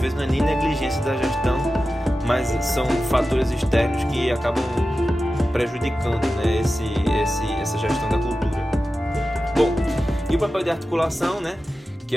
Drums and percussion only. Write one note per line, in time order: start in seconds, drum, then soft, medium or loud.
0.19 closed hi-hat medium
0.29 kick loud
0.40 kick loud
0.40 closed hi-hat medium
0.60 closed hi-hat medium
0.81 closed hi-hat medium
1.02 closed hi-hat medium
1.23 snare loud
1.23 clap medium
1.23 closed hi-hat medium
1.44 kick loud
1.44 closed hi-hat medium
1.64 closed hi-hat medium
1.75 kick medium
1.75 cross-stick loud
1.86 closed hi-hat medium
2.06 kick loud
2.06 closed hi-hat medium
2.27 closed hi-hat medium
2.48 closed hi-hat medium
2.69 cross-stick medium
2.69 closed hi-hat medium
2.89 snare loud
2.89 clap medium
2.89 closed hi-hat medium
3.11 kick loud
3.11 closed hi-hat soft
3.17 snare medium
3.17 closed hi-hat medium
3.24 closed hi-hat medium
3.31 kick medium
3.31 closed hi-hat medium
3.42 kick medium
3.52 closed hi-hat medium
3.59 kick loud
3.59 closed hi-hat medium
3.66 closed hi-hat medium
3.73 kick loud
3.73 closed hi-hat medium
3.94 closed hi-hat medium
4.15 closed hi-hat medium
4.36 closed hi-hat medium
4.56 snare loud
4.56 clap medium
4.56 closed hi-hat medium
4.77 kick loud
4.77 closed hi-hat medium
4.97 closed hi-hat medium
5.08 kick medium
5.08 cross-stick loud
5.19 closed hi-hat medium
5.40 kick loud
5.40 closed hi-hat medium
5.60 closed hi-hat medium
5.81 closed hi-hat medium
6.02 closed hi-hat medium
6.13 cross-stick loud
6.23 snare loud
6.23 clap medium
6.23 closed hi-hat medium
6.44 kick loud
6.44 closed hi-hat medium
6.64 kick medium
6.64 closed hi-hat medium
6.86 closed hi-hat medium
6.96 kick loud
7.06 kick loud
7.06 closed hi-hat medium
7.27 closed hi-hat medium
7.48 closed hi-hat medium
7.69 closed hi-hat medium
7.90 snare loud
7.90 clap medium
7.90 closed hi-hat medium
8.11 kick loud
8.11 closed hi-hat medium
8.31 closed hi-hat medium
8.42 kick medium
8.42 cross-stick loud
8.53 closed hi-hat medium
8.73 kick loud
8.73 closed hi-hat medium
8.94 closed hi-hat medium
9.15 closed hi-hat medium
9.36 cross-stick medium
9.36 closed hi-hat medium
9.56 snare loud
9.56 clap medium
9.56 closed hi-hat medium
9.77 kick loud
9.77 closed hi-hat soft
9.84 snare medium
9.84 closed hi-hat medium
9.91 closed hi-hat medium
9.97 kick medium
9.97 closed hi-hat medium
10.08 kick medium
10.19 closed hi-hat medium
10.26 kick loud
10.26 closed hi-hat medium
10.33 closed hi-hat medium
10.40 closed hi-hat medium
10.60 closed hi-hat medium
10.81 closed hi-hat medium
11.02 closed hi-hat medium
11.23 snare loud
11.23 clap medium
11.23 closed hi-hat medium
11.44 closed hi-hat medium
11.64 closed hi-hat medium
11.86 closed hi-hat medium